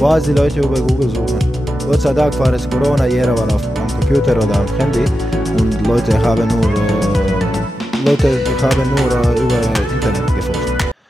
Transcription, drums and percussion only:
0.11 closed hi-hat soft
0.24 closed hi-hat soft
0.24 cabasa medium
0.37 kick loud
0.37 closed hi-hat medium
0.37 mid tom soft
0.37 cabasa soft
0.50 closed hi-hat soft
0.50 cabasa soft
0.63 closed hi-hat medium
0.76 closed hi-hat soft
0.76 cabasa medium
0.89 kick loud
0.89 closed hi-hat medium
0.89 mid tom soft
0.89 cabasa soft
1.02 closed hi-hat soft
1.02 cabasa soft
1.15 closed hi-hat medium
1.28 closed hi-hat soft
1.28 cabasa medium
1.41 kick loud
1.41 closed hi-hat loud
1.41 mid tom medium
1.41 cabasa soft
1.54 closed hi-hat soft
1.54 cabasa soft
1.67 closed hi-hat medium
1.80 closed hi-hat soft
1.80 cabasa medium
1.93 kick loud
1.93 closed hi-hat medium
1.93 mid tom medium
1.93 cabasa soft
2.06 closed hi-hat soft
2.06 cabasa soft
2.19 closed hi-hat soft
2.32 closed hi-hat soft
2.32 cabasa medium
2.45 kick loud
2.45 closed hi-hat medium
2.45 mid tom medium
2.45 cabasa soft
2.58 closed hi-hat soft
2.58 cabasa soft
2.71 closed hi-hat medium
2.84 closed hi-hat soft
2.84 cabasa medium
2.97 kick loud
2.97 closed hi-hat medium
2.97 mid tom medium
2.97 cabasa soft
3.11 closed hi-hat soft
3.11 cabasa soft
3.24 closed hi-hat medium
3.37 closed hi-hat soft
3.37 cabasa medium
3.50 kick loud
3.50 closed hi-hat medium
3.50 mid tom medium
3.50 cabasa soft
3.63 closed hi-hat soft
3.63 cabasa soft
3.76 closed hi-hat medium
3.89 closed hi-hat soft
3.89 cabasa medium
4.02 kick loud
4.02 closed hi-hat medium
4.02 mid tom medium
4.02 cabasa soft
4.15 closed hi-hat soft
4.15 cabasa soft
4.28 closed hi-hat soft
4.28 mid tom medium
4.41 closed hi-hat soft
4.41 cabasa medium
4.54 kick loud
4.54 closed hi-hat medium
4.54 mid tom medium
4.54 cabasa soft
4.67 closed hi-hat soft
4.67 cabasa soft
4.80 closed hi-hat medium
4.80 mid tom medium
4.93 closed hi-hat soft
4.93 cabasa medium
5.06 kick loud
5.06 closed hi-hat medium
5.06 mid tom medium
5.06 cabasa soft
5.20 closed hi-hat soft
5.20 cabasa soft
5.33 closed hi-hat medium
5.33 mid tom medium
5.46 closed hi-hat soft
5.46 cabasa medium
5.58 kick loud
5.58 closed hi-hat medium
5.58 mid tom medium
5.58 cabasa soft
5.72 closed hi-hat soft
5.72 cabasa soft
5.85 closed hi-hat medium
5.85 mid tom medium
5.98 closed hi-hat soft
5.98 cabasa medium
6.11 kick loud
6.11 closed hi-hat medium
6.11 mid tom medium
6.11 cabasa medium
6.24 closed hi-hat soft
6.24 mid tom medium
6.24 cabasa soft
6.37 closed hi-hat soft
6.37 mid tom medium
6.50 closed hi-hat soft
6.50 mid tom medium
6.50 cabasa medium
6.63 kick loud
6.63 closed hi-hat medium
6.63 mid tom medium
6.63 cabasa soft
6.76 closed hi-hat soft
6.76 mid tom medium
6.76 cabasa soft
6.89 closed hi-hat medium
6.89 mid tom loud
7.02 closed hi-hat soft
7.02 mid tom medium
7.02 cabasa medium
7.15 kick loud
7.15 closed hi-hat medium
7.15 mid tom loud
7.15 cabasa medium
7.28 closed hi-hat soft
7.28 mid tom medium
7.28 cabasa soft
7.41 closed hi-hat medium
7.41 mid tom loud
7.54 closed hi-hat soft
7.54 mid tom medium
7.54 cabasa medium
7.80 snare medium
7.93 snare medium
8.06 snare medium
8.19 kick loud
8.19 closed hi-hat medium
8.19 crash loud
8.19 cabasa soft
8.33 closed hi-hat soft
8.33 cabasa soft
8.46 open hi-hat loud
8.59 closed hi-hat medium
8.59 cabasa medium
8.71 kick loud
8.71 clap loud
8.71 closed hi-hat medium
8.71 cabasa soft
8.85 closed hi-hat soft
8.85 cabasa soft
8.98 clap medium
8.98 open hi-hat loud
9.11 closed hi-hat medium
9.11 cabasa medium
9.24 kick loud
9.24 closed hi-hat medium
9.24 cabasa soft
9.37 open hi-hat medium
9.37 cabasa soft
9.50 open hi-hat loud
9.63 closed hi-hat medium
9.63 cabasa medium
9.76 kick loud
9.76 clap loud
9.76 closed hi-hat medium
9.76 cabasa soft
9.89 closed hi-hat soft
9.89 cabasa soft
10.02 open hi-hat loud
10.15 closed hi-hat medium
10.15 cabasa medium
10.28 kick loud
10.28 closed hi-hat medium
10.28 cabasa soft
10.41 closed hi-hat soft
10.41 cabasa soft
10.54 open hi-hat loud
10.67 closed hi-hat medium
10.67 cabasa medium
10.80 kick loud
10.80 clap loud
10.80 closed hi-hat medium
10.80 cabasa soft

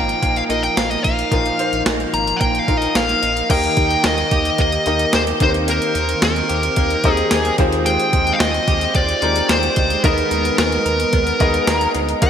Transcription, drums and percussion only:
0.09 closed hi-hat medium
0.22 kick medium
0.22 closed hi-hat medium
0.22 cowbell medium
0.36 closed hi-hat soft
0.50 closed hi-hat medium
0.63 closed hi-hat medium
0.77 snare loud
0.77 closed hi-hat loud
0.77 tambourine medium
0.77 cowbell medium
0.91 closed hi-hat medium
1.04 kick medium
1.04 closed hi-hat medium
1.19 closed hi-hat medium
1.32 kick loud
1.32 closed hi-hat loud
1.32 cowbell medium
1.46 closed hi-hat medium
1.59 closed hi-hat medium
1.73 closed hi-hat medium
1.86 snare loud
1.86 closed hi-hat medium
1.86 tambourine medium
1.86 cowbell medium
2.00 closed hi-hat soft
2.14 closed hi-hat medium
2.27 closed hi-hat medium
2.41 kick medium
2.41 closed hi-hat medium
2.41 cowbell medium
2.55 closed hi-hat soft
2.68 kick medium
2.68 closed hi-hat medium
2.82 closed hi-hat medium
2.95 snare loud
2.95 closed hi-hat loud
2.95 tambourine medium
2.95 cowbell medium
3.09 closed hi-hat medium
3.23 closed hi-hat medium
3.37 closed hi-hat medium
3.50 kick loud
3.50 closed hi-hat loud
3.50 crash loud
3.50 cowbell medium
3.64 closed hi-hat medium
3.77 kick loud
3.77 closed hi-hat medium
3.91 closed hi-hat medium
4.04 snare loud
4.04 closed hi-hat medium
4.04 tambourine medium
4.04 cowbell medium
4.18 closed hi-hat soft
4.31 kick loud
4.31 closed hi-hat medium
4.45 closed hi-hat medium
4.58 kick medium
4.58 closed hi-hat medium
4.58 cowbell medium
4.72 closed hi-hat medium
4.86 closed hi-hat medium
4.99 closed hi-hat medium
5.13 snare loud
5.13 closed hi-hat loud
5.13 tambourine medium
5.13 cowbell medium
5.27 closed hi-hat medium
5.40 kick loud
5.40 closed hi-hat medium
5.54 closed hi-hat medium
5.68 closed hi-hat loud
5.68 cowbell medium
5.82 closed hi-hat medium
5.95 closed hi-hat medium
6.09 closed hi-hat medium
6.22 snare loud
6.22 closed hi-hat medium
6.22 tambourine medium
6.22 cowbell medium
6.36 closed hi-hat soft
6.50 closed hi-hat medium
6.63 closed hi-hat medium
6.76 kick medium
6.76 closed hi-hat medium
6.76 cowbell medium
6.90 closed hi-hat medium
7.04 kick loud
7.04 closed hi-hat medium
7.17 closed hi-hat medium
7.31 snare loud
7.31 closed hi-hat loud
7.31 tambourine medium
7.31 cowbell medium
7.45 closed hi-hat medium
7.58 kick loud
7.58 closed hi-hat medium
7.72 closed hi-hat medium
7.86 closed hi-hat loud
7.86 cowbell medium
8.00 closed hi-hat medium
8.13 kick loud
8.13 closed hi-hat medium
8.27 closed hi-hat medium
8.40 snare loud
8.40 closed hi-hat medium
8.40 tambourine medium
8.40 cowbell medium
8.54 closed hi-hat soft
8.68 kick loud
8.68 closed hi-hat medium
8.81 closed hi-hat medium
8.95 kick medium
8.95 closed hi-hat medium
8.95 cowbell medium
9.09 closed hi-hat medium
9.22 closed hi-hat medium
9.36 closed hi-hat medium
9.49 snare loud
9.49 closed hi-hat loud
9.49 tambourine medium
9.49 cowbell medium
9.63 closed hi-hat medium
9.76 kick medium
9.76 closed hi-hat medium
9.90 closed hi-hat medium
10.04 kick loud
10.04 closed hi-hat loud
10.04 cowbell medium
10.18 closed hi-hat medium
10.31 closed hi-hat medium
10.45 closed hi-hat medium
10.58 snare loud
10.58 closed hi-hat medium
10.58 tambourine medium
10.58 cowbell medium
10.72 closed hi-hat soft
10.86 closed hi-hat medium
11.00 closed hi-hat medium
11.13 kick medium
11.13 closed hi-hat medium
11.13 cowbell medium
11.27 closed hi-hat medium
11.40 kick loud
11.40 closed hi-hat medium
11.54 closed hi-hat medium
11.67 snare loud
11.67 closed hi-hat loud
11.67 tambourine medium
11.67 cowbell medium
11.81 closed hi-hat medium
11.95 closed hi-hat medium
11.95 cowbell medium
12.09 closed hi-hat medium
12.22 kick loud
12.22 closed hi-hat loud
12.22 cowbell medium

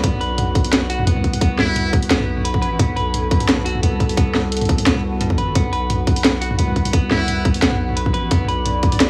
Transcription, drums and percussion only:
0.04 kick loud
0.04 closed hi-hat medium
0.13 mid tom medium
0.21 open hi-hat soft
0.38 closed hi-hat medium
0.38 mid tom medium
0.55 kick loud
0.55 closed hi-hat soft
0.55 mid tom medium
0.64 open hi-hat medium
0.73 snare loud
0.73 closed hi-hat medium
0.73 mid tom medium
0.90 open hi-hat medium
0.99 mid tom medium
1.07 closed hi-hat medium
1.16 mid tom medium
1.24 kick medium
1.24 closed hi-hat soft
1.33 mid tom medium
1.33 open hi-hat medium
1.41 kick loud
1.41 closed hi-hat medium
1.59 snare medium
1.59 mid tom medium
1.76 closed hi-hat medium
1.76 mid tom medium
1.93 kick loud
1.93 closed hi-hat soft
1.93 mid tom medium
2.03 open hi-hat medium
2.10 snare loud
2.10 closed hi-hat medium
2.20 mid tom medium
2.37 mid tom medium
2.45 closed hi-hat medium
2.54 kick medium
2.54 mid tom medium
2.62 closed hi-hat soft
2.79 kick loud
2.79 closed hi-hat medium
2.79 mid tom medium
2.97 mid tom soft
2.97 open hi-hat soft
3.14 closed hi-hat medium
3.14 mid tom medium
3.31 kick loud
3.31 closed hi-hat soft
3.40 mid tom medium
3.40 open hi-hat medium
3.49 snare loud
3.49 closed hi-hat medium
3.58 mid tom medium
3.66 open hi-hat medium
3.75 mid tom soft
3.83 closed hi-hat medium
4.00 kick medium
4.00 closed hi-hat soft
4.00 mid tom medium
4.09 open hi-hat medium
4.17 kick loud
4.17 closed hi-hat medium
4.17 mid tom soft
4.35 snare medium
4.35 mid tom soft
4.52 closed hi-hat medium
4.57 closed hi-hat medium
4.61 closed hi-hat soft
4.61 mid tom medium
4.65 kick loud
4.65 closed hi-hat soft
4.69 closed hi-hat soft
4.78 mid tom medium
4.78 open hi-hat medium
4.86 snare loud
4.86 closed hi-hat medium
4.96 mid tom medium
5.21 closed hi-hat medium
5.21 mid tom medium
5.30 kick medium
5.38 closed hi-hat soft
5.38 mid tom medium
5.55 kick loud
5.55 closed hi-hat medium
5.65 mid tom medium
5.73 open hi-hat soft
5.90 closed hi-hat medium
5.90 mid tom medium
6.07 kick loud
6.07 closed hi-hat soft
6.07 mid tom medium
6.16 open hi-hat medium
6.24 snare loud
6.24 closed hi-hat medium
6.24 mid tom medium
6.42 open hi-hat medium
6.51 mid tom medium
6.59 closed hi-hat medium
6.68 mid tom medium
6.76 kick medium
6.76 closed hi-hat soft
6.85 mid tom medium
6.85 open hi-hat medium
6.93 kick loud
6.93 closed hi-hat medium
7.11 snare medium
7.11 mid tom medium
7.28 closed hi-hat medium
7.28 mid tom medium
7.45 kick loud
7.45 closed hi-hat soft
7.45 mid tom medium
7.54 open hi-hat medium
7.62 snare loud
7.62 closed hi-hat medium
7.72 mid tom medium
7.89 mid tom medium
7.97 closed hi-hat medium
8.06 kick medium
8.06 mid tom medium
8.14 closed hi-hat soft
8.31 kick loud
8.31 closed hi-hat medium
8.31 mid tom medium
8.44 mid tom medium
8.49 open hi-hat soft
8.66 closed hi-hat medium
8.66 mid tom medium
8.83 kick loud
8.83 closed hi-hat soft
8.92 mid tom medium
8.92 open hi-hat medium
9.00 snare loud
9.00 closed hi-hat medium

